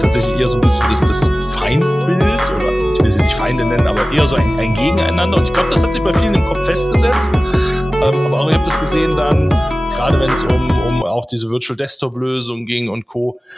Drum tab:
HH |x--x--x--x--x--x--x--x--|x--o--x--x--x--x--x--x--|x--x--x--x--x--x--x--x--|x--o--x--x--x--x--x--xxx|
CP |------------x-----------|------------x-----------|------------x-----------|------------x--------x--|
BD |o--------o-----o--o-----|---------o-----------o--|o--------o-----o--o-----|---------o-----o-----o--|

HH |x--x--x--x--x--x--x--x--|x--o--x--x--x--x--x--x--|x--x--x--x--x--x--x--x--|
CP |------------x-----------|------------x-----------|------------x-----------|
BD |o--------o-----o--o-----|---------o-----------o--|o--------o-----o--o-----|